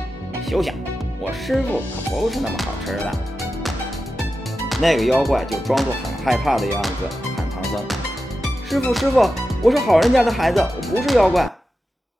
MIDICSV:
0, 0, Header, 1, 6, 480
1, 0, Start_track
1, 0, Key_signature, 1, "minor"
1, 0, Tempo, 530973
1, 1869, Time_signature, 4, 2, 24, 8
1, 10379, End_track
2, 0, Start_track
2, 0, Title_t, "Violin section"
2, 0, Program_c, 0, 48
2, 312, Note_on_c, 0, 66, 92
2, 384, Note_off_c, 0, 66, 0
2, 788, Note_on_c, 0, 66, 90
2, 860, Note_off_c, 0, 66, 0
2, 1147, Note_on_c, 0, 64, 91
2, 1219, Note_off_c, 0, 64, 0
2, 1507, Note_on_c, 0, 62, 91
2, 1580, Note_off_c, 0, 62, 0
2, 1867, Note_on_c, 0, 79, 101
2, 1939, Note_off_c, 0, 79, 0
2, 2227, Note_on_c, 0, 81, 94
2, 2300, Note_off_c, 0, 81, 0
2, 2709, Note_on_c, 0, 79, 95
2, 2781, Note_off_c, 0, 79, 0
2, 3071, Note_on_c, 0, 78, 93
2, 3144, Note_off_c, 0, 78, 0
2, 3433, Note_on_c, 0, 79, 100
2, 3505, Note_off_c, 0, 79, 0
2, 3789, Note_on_c, 0, 81, 104
2, 3862, Note_off_c, 0, 81, 0
2, 4151, Note_on_c, 0, 83, 94
2, 4223, Note_off_c, 0, 83, 0
2, 4630, Note_on_c, 0, 81, 93
2, 4702, Note_off_c, 0, 81, 0
2, 4989, Note_on_c, 0, 79, 98
2, 5061, Note_off_c, 0, 79, 0
2, 5350, Note_on_c, 0, 81, 100
2, 5422, Note_off_c, 0, 81, 0
2, 5710, Note_on_c, 0, 84, 103
2, 5783, Note_off_c, 0, 84, 0
2, 6069, Note_on_c, 0, 86, 92
2, 6141, Note_off_c, 0, 86, 0
2, 6550, Note_on_c, 0, 84, 93
2, 6622, Note_off_c, 0, 84, 0
2, 6907, Note_on_c, 0, 83, 96
2, 6979, Note_off_c, 0, 83, 0
2, 7268, Note_on_c, 0, 84, 99
2, 7340, Note_off_c, 0, 84, 0
2, 7628, Note_on_c, 0, 86, 100
2, 7701, Note_off_c, 0, 86, 0
2, 7989, Note_on_c, 0, 88, 95
2, 8062, Note_off_c, 0, 88, 0
2, 8469, Note_on_c, 0, 83, 92
2, 8541, Note_off_c, 0, 83, 0
2, 8830, Note_on_c, 0, 83, 95
2, 8903, Note_off_c, 0, 83, 0
2, 9190, Note_on_c, 0, 81, 94
2, 9263, Note_off_c, 0, 81, 0
2, 9548, Note_on_c, 0, 79, 101
2, 9620, Note_off_c, 0, 79, 0
2, 9910, Note_on_c, 0, 81, 95
2, 9983, Note_off_c, 0, 81, 0
2, 10379, End_track
3, 0, Start_track
3, 0, Title_t, "Analog synth pad"
3, 0, Program_c, 1, 89
3, 0, Note_on_c, 1, 50, 79
3, 0, Note_on_c, 1, 54, 74
3, 0, Note_on_c, 1, 59, 71
3, 0, Note_on_c, 1, 66, 88
3, 1849, Note_off_c, 1, 50, 0
3, 1849, Note_off_c, 1, 59, 0
3, 1850, Note_off_c, 1, 54, 0
3, 1850, Note_off_c, 1, 66, 0
3, 1869, Note_on_c, 1, 50, 84
3, 1870, Note_on_c, 1, 64, 91
3, 1871, Note_on_c, 1, 55, 76
3, 1871, Note_on_c, 1, 59, 75
3, 3770, Note_off_c, 1, 50, 0
3, 3770, Note_off_c, 1, 59, 0
3, 3770, Note_off_c, 1, 64, 0
3, 3771, Note_off_c, 1, 55, 0
3, 3790, Note_on_c, 1, 57, 76
3, 3790, Note_on_c, 1, 60, 77
3, 3791, Note_on_c, 1, 52, 85
3, 3791, Note_on_c, 1, 69, 91
3, 5690, Note_off_c, 1, 57, 0
3, 5691, Note_off_c, 1, 69, 0
3, 5709, Note_on_c, 1, 55, 77
3, 5709, Note_on_c, 1, 67, 89
3, 7593, Note_off_c, 1, 60, 0
3, 7594, Note_off_c, 1, 52, 0
3, 7610, Note_off_c, 1, 55, 0
3, 7610, Note_off_c, 1, 67, 0
3, 7630, Note_on_c, 1, 54, 78
3, 7631, Note_on_c, 1, 50, 83
3, 7631, Note_on_c, 1, 59, 76
3, 7631, Note_on_c, 1, 66, 92
3, 9530, Note_off_c, 1, 54, 0
3, 9531, Note_off_c, 1, 66, 0
3, 9546, Note_on_c, 1, 55, 75
3, 9546, Note_on_c, 1, 64, 90
3, 10379, Note_off_c, 1, 50, 0
3, 10379, Note_off_c, 1, 55, 0
3, 10379, Note_off_c, 1, 59, 0
3, 10379, Note_off_c, 1, 64, 0
3, 10379, End_track
4, 0, Start_track
4, 0, Title_t, "Analog synth bass"
4, 0, Program_c, 2, 38
4, 191, Note_on_c, 2, 30, 92
4, 277, Note_off_c, 2, 30, 0
4, 310, Note_on_c, 2, 35, 83
4, 396, Note_off_c, 2, 35, 0
4, 429, Note_on_c, 2, 35, 101
4, 516, Note_off_c, 2, 35, 0
4, 549, Note_on_c, 2, 35, 75
4, 636, Note_off_c, 2, 35, 0
4, 669, Note_on_c, 2, 35, 93
4, 755, Note_off_c, 2, 35, 0
4, 789, Note_on_c, 2, 35, 79
4, 876, Note_off_c, 2, 35, 0
4, 910, Note_on_c, 2, 35, 99
4, 996, Note_off_c, 2, 35, 0
4, 1150, Note_on_c, 2, 33, 88
4, 1236, Note_off_c, 2, 33, 0
4, 1269, Note_on_c, 2, 35, 79
4, 1356, Note_off_c, 2, 35, 0
4, 1389, Note_on_c, 2, 35, 102
4, 1476, Note_off_c, 2, 35, 0
4, 1629, Note_on_c, 2, 35, 90
4, 1716, Note_off_c, 2, 35, 0
4, 1749, Note_on_c, 2, 30, 83
4, 1835, Note_off_c, 2, 30, 0
4, 1869, Note_on_c, 2, 28, 105
4, 1956, Note_off_c, 2, 28, 0
4, 2109, Note_on_c, 2, 28, 94
4, 2196, Note_off_c, 2, 28, 0
4, 2230, Note_on_c, 2, 28, 85
4, 2316, Note_off_c, 2, 28, 0
4, 2350, Note_on_c, 2, 28, 107
4, 2436, Note_off_c, 2, 28, 0
4, 2469, Note_on_c, 2, 28, 80
4, 2556, Note_off_c, 2, 28, 0
4, 2590, Note_on_c, 2, 28, 96
4, 2676, Note_off_c, 2, 28, 0
4, 2710, Note_on_c, 2, 28, 81
4, 2796, Note_off_c, 2, 28, 0
4, 2830, Note_on_c, 2, 40, 107
4, 2916, Note_off_c, 2, 40, 0
4, 3069, Note_on_c, 2, 28, 94
4, 3156, Note_off_c, 2, 28, 0
4, 3189, Note_on_c, 2, 28, 78
4, 3276, Note_off_c, 2, 28, 0
4, 3310, Note_on_c, 2, 28, 106
4, 3396, Note_off_c, 2, 28, 0
4, 3549, Note_on_c, 2, 28, 95
4, 3636, Note_off_c, 2, 28, 0
4, 3670, Note_on_c, 2, 26, 84
4, 3756, Note_off_c, 2, 26, 0
4, 3790, Note_on_c, 2, 33, 103
4, 3876, Note_off_c, 2, 33, 0
4, 4029, Note_on_c, 2, 45, 96
4, 4116, Note_off_c, 2, 45, 0
4, 4149, Note_on_c, 2, 33, 85
4, 4236, Note_off_c, 2, 33, 0
4, 4270, Note_on_c, 2, 33, 102
4, 4356, Note_off_c, 2, 33, 0
4, 4389, Note_on_c, 2, 33, 81
4, 4476, Note_off_c, 2, 33, 0
4, 4508, Note_on_c, 2, 33, 96
4, 4595, Note_off_c, 2, 33, 0
4, 4629, Note_on_c, 2, 33, 83
4, 4716, Note_off_c, 2, 33, 0
4, 4749, Note_on_c, 2, 31, 102
4, 4836, Note_off_c, 2, 31, 0
4, 4989, Note_on_c, 2, 33, 96
4, 5076, Note_off_c, 2, 33, 0
4, 5109, Note_on_c, 2, 45, 77
4, 5196, Note_off_c, 2, 45, 0
4, 5230, Note_on_c, 2, 45, 110
4, 5316, Note_off_c, 2, 45, 0
4, 5468, Note_on_c, 2, 33, 96
4, 5555, Note_off_c, 2, 33, 0
4, 5589, Note_on_c, 2, 31, 87
4, 5676, Note_off_c, 2, 31, 0
4, 5708, Note_on_c, 2, 36, 101
4, 5795, Note_off_c, 2, 36, 0
4, 5947, Note_on_c, 2, 36, 93
4, 6034, Note_off_c, 2, 36, 0
4, 6066, Note_on_c, 2, 36, 86
4, 6154, Note_off_c, 2, 36, 0
4, 6189, Note_on_c, 2, 36, 104
4, 6275, Note_off_c, 2, 36, 0
4, 6307, Note_on_c, 2, 36, 81
4, 6395, Note_off_c, 2, 36, 0
4, 6425, Note_on_c, 2, 36, 97
4, 6514, Note_off_c, 2, 36, 0
4, 6546, Note_on_c, 2, 36, 82
4, 6634, Note_off_c, 2, 36, 0
4, 6668, Note_on_c, 2, 31, 109
4, 6755, Note_off_c, 2, 31, 0
4, 6907, Note_on_c, 2, 36, 96
4, 6995, Note_off_c, 2, 36, 0
4, 7027, Note_on_c, 2, 36, 81
4, 7115, Note_off_c, 2, 36, 0
4, 7149, Note_on_c, 2, 36, 106
4, 7236, Note_off_c, 2, 36, 0
4, 7386, Note_on_c, 2, 36, 95
4, 7474, Note_off_c, 2, 36, 0
4, 7508, Note_on_c, 2, 31, 87
4, 7595, Note_off_c, 2, 31, 0
4, 7628, Note_on_c, 2, 35, 105
4, 7715, Note_off_c, 2, 35, 0
4, 7868, Note_on_c, 2, 30, 99
4, 7955, Note_off_c, 2, 30, 0
4, 7987, Note_on_c, 2, 35, 87
4, 8075, Note_off_c, 2, 35, 0
4, 8109, Note_on_c, 2, 35, 104
4, 8196, Note_off_c, 2, 35, 0
4, 8227, Note_on_c, 2, 35, 79
4, 8315, Note_off_c, 2, 35, 0
4, 8347, Note_on_c, 2, 35, 98
4, 8435, Note_off_c, 2, 35, 0
4, 8467, Note_on_c, 2, 35, 83
4, 8555, Note_off_c, 2, 35, 0
4, 8589, Note_on_c, 2, 30, 107
4, 8676, Note_off_c, 2, 30, 0
4, 8828, Note_on_c, 2, 33, 97
4, 8915, Note_off_c, 2, 33, 0
4, 8949, Note_on_c, 2, 30, 81
4, 9035, Note_off_c, 2, 30, 0
4, 9068, Note_on_c, 2, 35, 105
4, 9155, Note_off_c, 2, 35, 0
4, 9308, Note_on_c, 2, 35, 94
4, 9395, Note_off_c, 2, 35, 0
4, 9428, Note_on_c, 2, 35, 84
4, 9515, Note_off_c, 2, 35, 0
4, 9548, Note_on_c, 2, 28, 104
4, 9635, Note_off_c, 2, 28, 0
4, 9788, Note_on_c, 2, 28, 95
4, 9875, Note_off_c, 2, 28, 0
4, 9909, Note_on_c, 2, 28, 84
4, 9996, Note_off_c, 2, 28, 0
4, 10028, Note_on_c, 2, 28, 103
4, 10115, Note_off_c, 2, 28, 0
4, 10147, Note_on_c, 2, 28, 78
4, 10235, Note_off_c, 2, 28, 0
4, 10268, Note_on_c, 2, 28, 95
4, 10355, Note_off_c, 2, 28, 0
4, 10379, End_track
5, 0, Start_track
5, 0, Title_t, "Reverse cymbal"
5, 0, Program_c, 3, 119
5, 909, Note_on_c, 3, 60, 73
5, 1869, Note_off_c, 3, 60, 0
5, 10379, End_track
6, 0, Start_track
6, 0, Title_t, "Drums"
6, 429, Note_on_c, 9, 36, 111
6, 520, Note_off_c, 9, 36, 0
6, 910, Note_on_c, 9, 36, 111
6, 1000, Note_off_c, 9, 36, 0
6, 1390, Note_on_c, 9, 36, 108
6, 1480, Note_off_c, 9, 36, 0
6, 1870, Note_on_c, 9, 36, 121
6, 1870, Note_on_c, 9, 42, 69
6, 1870, Note_on_c, 9, 49, 112
6, 1960, Note_off_c, 9, 36, 0
6, 1960, Note_off_c, 9, 42, 0
6, 1960, Note_off_c, 9, 49, 0
6, 1989, Note_on_c, 9, 42, 42
6, 2080, Note_off_c, 9, 42, 0
6, 2108, Note_on_c, 9, 46, 109
6, 2198, Note_off_c, 9, 46, 0
6, 2229, Note_on_c, 9, 42, 41
6, 2320, Note_off_c, 9, 42, 0
6, 2349, Note_on_c, 9, 39, 121
6, 2349, Note_on_c, 9, 42, 69
6, 2350, Note_on_c, 9, 36, 123
6, 2439, Note_off_c, 9, 39, 0
6, 2439, Note_off_c, 9, 42, 0
6, 2440, Note_off_c, 9, 36, 0
6, 2468, Note_on_c, 9, 42, 41
6, 2559, Note_off_c, 9, 42, 0
6, 2588, Note_on_c, 9, 46, 113
6, 2679, Note_off_c, 9, 46, 0
6, 2709, Note_on_c, 9, 42, 43
6, 2799, Note_off_c, 9, 42, 0
6, 2830, Note_on_c, 9, 36, 123
6, 2830, Note_on_c, 9, 42, 69
6, 2920, Note_off_c, 9, 36, 0
6, 2920, Note_off_c, 9, 42, 0
6, 2950, Note_on_c, 9, 42, 42
6, 3040, Note_off_c, 9, 42, 0
6, 3070, Note_on_c, 9, 46, 113
6, 3160, Note_off_c, 9, 46, 0
6, 3191, Note_on_c, 9, 42, 41
6, 3281, Note_off_c, 9, 42, 0
6, 3310, Note_on_c, 9, 36, 120
6, 3311, Note_on_c, 9, 39, 119
6, 3311, Note_on_c, 9, 42, 69
6, 3400, Note_off_c, 9, 36, 0
6, 3402, Note_off_c, 9, 39, 0
6, 3402, Note_off_c, 9, 42, 0
6, 3432, Note_on_c, 9, 42, 42
6, 3522, Note_off_c, 9, 42, 0
6, 3551, Note_on_c, 9, 46, 110
6, 3641, Note_off_c, 9, 46, 0
6, 3671, Note_on_c, 9, 42, 43
6, 3761, Note_off_c, 9, 42, 0
6, 3790, Note_on_c, 9, 36, 123
6, 3791, Note_on_c, 9, 42, 72
6, 3880, Note_off_c, 9, 36, 0
6, 3882, Note_off_c, 9, 42, 0
6, 3911, Note_on_c, 9, 42, 42
6, 4001, Note_off_c, 9, 42, 0
6, 4031, Note_on_c, 9, 46, 105
6, 4121, Note_off_c, 9, 46, 0
6, 4150, Note_on_c, 9, 42, 43
6, 4240, Note_off_c, 9, 42, 0
6, 4270, Note_on_c, 9, 36, 127
6, 4270, Note_on_c, 9, 39, 126
6, 4270, Note_on_c, 9, 42, 70
6, 4360, Note_off_c, 9, 36, 0
6, 4360, Note_off_c, 9, 39, 0
6, 4360, Note_off_c, 9, 42, 0
6, 4389, Note_on_c, 9, 42, 40
6, 4479, Note_off_c, 9, 42, 0
6, 4508, Note_on_c, 9, 46, 107
6, 4599, Note_off_c, 9, 46, 0
6, 4629, Note_on_c, 9, 42, 44
6, 4719, Note_off_c, 9, 42, 0
6, 4749, Note_on_c, 9, 36, 123
6, 4749, Note_on_c, 9, 42, 71
6, 4839, Note_off_c, 9, 42, 0
6, 4840, Note_off_c, 9, 36, 0
6, 4868, Note_on_c, 9, 42, 42
6, 4958, Note_off_c, 9, 42, 0
6, 4987, Note_on_c, 9, 46, 107
6, 5077, Note_off_c, 9, 46, 0
6, 5108, Note_on_c, 9, 42, 41
6, 5198, Note_off_c, 9, 42, 0
6, 5227, Note_on_c, 9, 39, 122
6, 5227, Note_on_c, 9, 42, 69
6, 5229, Note_on_c, 9, 36, 127
6, 5317, Note_off_c, 9, 39, 0
6, 5317, Note_off_c, 9, 42, 0
6, 5319, Note_off_c, 9, 36, 0
6, 5348, Note_on_c, 9, 42, 42
6, 5439, Note_off_c, 9, 42, 0
6, 5468, Note_on_c, 9, 46, 110
6, 5558, Note_off_c, 9, 46, 0
6, 5589, Note_on_c, 9, 42, 43
6, 5679, Note_off_c, 9, 42, 0
6, 5708, Note_on_c, 9, 36, 127
6, 5709, Note_on_c, 9, 42, 69
6, 5799, Note_off_c, 9, 36, 0
6, 5800, Note_off_c, 9, 42, 0
6, 5830, Note_on_c, 9, 42, 41
6, 5920, Note_off_c, 9, 42, 0
6, 5950, Note_on_c, 9, 46, 101
6, 6040, Note_off_c, 9, 46, 0
6, 6070, Note_on_c, 9, 42, 42
6, 6160, Note_off_c, 9, 42, 0
6, 6189, Note_on_c, 9, 36, 127
6, 6189, Note_on_c, 9, 39, 126
6, 6189, Note_on_c, 9, 42, 70
6, 6279, Note_off_c, 9, 36, 0
6, 6279, Note_off_c, 9, 39, 0
6, 6279, Note_off_c, 9, 42, 0
6, 6309, Note_on_c, 9, 42, 41
6, 6399, Note_off_c, 9, 42, 0
6, 6428, Note_on_c, 9, 46, 104
6, 6519, Note_off_c, 9, 46, 0
6, 6549, Note_on_c, 9, 42, 43
6, 6639, Note_off_c, 9, 42, 0
6, 6669, Note_on_c, 9, 36, 127
6, 6669, Note_on_c, 9, 42, 68
6, 6759, Note_off_c, 9, 36, 0
6, 6759, Note_off_c, 9, 42, 0
6, 6790, Note_on_c, 9, 42, 41
6, 6880, Note_off_c, 9, 42, 0
6, 6908, Note_on_c, 9, 46, 109
6, 6999, Note_off_c, 9, 46, 0
6, 7030, Note_on_c, 9, 42, 41
6, 7120, Note_off_c, 9, 42, 0
6, 7149, Note_on_c, 9, 36, 127
6, 7149, Note_on_c, 9, 39, 124
6, 7149, Note_on_c, 9, 42, 67
6, 7239, Note_off_c, 9, 36, 0
6, 7239, Note_off_c, 9, 39, 0
6, 7239, Note_off_c, 9, 42, 0
6, 7270, Note_on_c, 9, 42, 43
6, 7360, Note_off_c, 9, 42, 0
6, 7389, Note_on_c, 9, 46, 104
6, 7479, Note_off_c, 9, 46, 0
6, 7509, Note_on_c, 9, 42, 42
6, 7599, Note_off_c, 9, 42, 0
6, 7628, Note_on_c, 9, 36, 126
6, 7628, Note_on_c, 9, 42, 67
6, 7718, Note_off_c, 9, 42, 0
6, 7719, Note_off_c, 9, 36, 0
6, 7749, Note_on_c, 9, 42, 42
6, 7839, Note_off_c, 9, 42, 0
6, 7868, Note_on_c, 9, 46, 103
6, 7959, Note_off_c, 9, 46, 0
6, 7987, Note_on_c, 9, 42, 39
6, 8077, Note_off_c, 9, 42, 0
6, 8108, Note_on_c, 9, 39, 126
6, 8108, Note_on_c, 9, 42, 67
6, 8109, Note_on_c, 9, 36, 127
6, 8199, Note_off_c, 9, 36, 0
6, 8199, Note_off_c, 9, 39, 0
6, 8199, Note_off_c, 9, 42, 0
6, 8228, Note_on_c, 9, 42, 39
6, 8319, Note_off_c, 9, 42, 0
6, 8349, Note_on_c, 9, 46, 105
6, 8440, Note_off_c, 9, 46, 0
6, 8469, Note_on_c, 9, 42, 40
6, 8560, Note_off_c, 9, 42, 0
6, 8589, Note_on_c, 9, 36, 125
6, 8589, Note_on_c, 9, 42, 68
6, 8679, Note_off_c, 9, 36, 0
6, 8679, Note_off_c, 9, 42, 0
6, 8708, Note_on_c, 9, 42, 39
6, 8798, Note_off_c, 9, 42, 0
6, 8827, Note_on_c, 9, 46, 103
6, 8918, Note_off_c, 9, 46, 0
6, 8948, Note_on_c, 9, 42, 41
6, 9039, Note_off_c, 9, 42, 0
6, 9068, Note_on_c, 9, 36, 127
6, 9068, Note_on_c, 9, 39, 127
6, 9068, Note_on_c, 9, 42, 67
6, 9159, Note_off_c, 9, 36, 0
6, 9159, Note_off_c, 9, 39, 0
6, 9159, Note_off_c, 9, 42, 0
6, 9188, Note_on_c, 9, 42, 39
6, 9279, Note_off_c, 9, 42, 0
6, 9307, Note_on_c, 9, 46, 102
6, 9398, Note_off_c, 9, 46, 0
6, 9427, Note_on_c, 9, 42, 42
6, 9518, Note_off_c, 9, 42, 0
6, 9548, Note_on_c, 9, 42, 66
6, 9549, Note_on_c, 9, 36, 123
6, 9639, Note_off_c, 9, 36, 0
6, 9639, Note_off_c, 9, 42, 0
6, 9669, Note_on_c, 9, 42, 38
6, 9760, Note_off_c, 9, 42, 0
6, 9789, Note_on_c, 9, 46, 103
6, 9879, Note_off_c, 9, 46, 0
6, 9908, Note_on_c, 9, 42, 40
6, 9999, Note_off_c, 9, 42, 0
6, 10028, Note_on_c, 9, 39, 125
6, 10028, Note_on_c, 9, 42, 63
6, 10029, Note_on_c, 9, 36, 123
6, 10119, Note_off_c, 9, 36, 0
6, 10119, Note_off_c, 9, 39, 0
6, 10119, Note_off_c, 9, 42, 0
6, 10148, Note_on_c, 9, 42, 38
6, 10238, Note_off_c, 9, 42, 0
6, 10268, Note_on_c, 9, 46, 103
6, 10358, Note_off_c, 9, 46, 0
6, 10379, End_track
0, 0, End_of_file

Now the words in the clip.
你休想！我师傅可不是那么好吃的。”那个妖怪就装作很害怕的样子，喊唐僧：“师傅，师傅，我是好人家的孩子，我不是妖怪。”